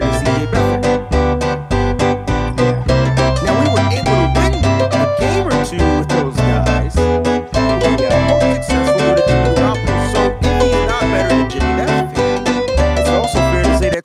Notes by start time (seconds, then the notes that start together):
Already playing: A#1 C3 G3 A#3 E4 G4
0.13 A4
0.24 A1 C3 G3 A#3 E4 G4 A#4
0.53 G1 D3 F3 B3 D4 G4
0.83 D3 F3 B3 D4 G4
1.11 D2 D3 F3 B3 D4 G4
1.41 D3 F3 B3 D4 G4
1.70 G1 D3 F3 B3 D4 G4
1.99 G1 D3 F3 B3 D4 G4
2.27 A1 D3 F3 B3 D4 G4
2.56 B1 D3 F3 B3 D4 G4
2.86 C2 C3 G3 A#3 E4 G4 C5
3.05 A4
3.17 C3 G3 A#3 E4 G4 C5
3.36 D5
3.45 G2 C3 G3 A#3 E4 E5
3.49 G4
3.65 F5
3.76 C3 G3 A#3 E4 G4 G5
3.96 F5
4.03 C2 C3 G3 A#3 G5
4.07 E4 G4
4.35 C3 G3 A#3 E4 G4
4.53 F5
4.60 G2 C3 G3 E5
4.65 A#3 E4 G4
4.79 C5
4.91 C3 G3 A#3 E4 G4 D5
5.19 G1 D3 F3 B3 D4 G4
5.51 D3 F3 B3 D4 G4
5.78 D2 D3 F3 B3 D4 G4
6.09 D3 F3 B3 D4 G4
6.35 B1 B2 F3 A3 D4 A4
6.66 B2 F3 A3 D4 A4
6.94 E2 E3 B3 D4 G#4
7.25 E3 B3 D4 G#4
7.52 A1 E3 G3 C4 E4 C5
7.57 A4
7.69 G4
7.81 E3 G3 C4 E4 B4
7.85 A4
7.98 C5
8.09 E1 E3 G3 C4 E4 A4 D5
8.28 E5
8.40 E3 G3 C4 E4 A4
8.68 D2 D3 A3 C4 F#4 A4 F#5
8.87 D5
8.98 D3 A3 C4 F#4 A4
9.17 C5
9.26 B1 D3 A3 C4 F#4 A4
9.45 B4
9.56 A1 D3 A3 C4 F#4 A4
9.74 A4
9.85 G1 D3 F3 B3 D4 G4
10.15 D3 F3 B3 D4 G4
10.41 E1 E3 B3 D4 G#4
10.60 B4
10.72 E3 B3 D4 G#4
10.89 A4
11.00 A1 E3 G3 C4 E4 A4
11.20 G4
11.30 E3 G3 C4 E4 A4
11.50 F#4
11.58 D2 D3 A3 C4 F#4 A4
11.87 D3 A3 C4 F#4 A4
12.15 G1 D3 F3 B3 D4 G4 B4
12.36 G4
12.46 D3 F3 B3 D4 G4 A4 B4
12.68 C5
12.74 D2 D3 F3 B3 D4 C#5
12.79 G4 D5
12.96 E5
13.05 D3 F3 B3 D4 G4 F5
13.24 F5
13.33 C2 C3 G3 A#3 E4 G4 E5
13.64 C3 G3 A#3 E4 G4
13.83 D5
13.91 A#1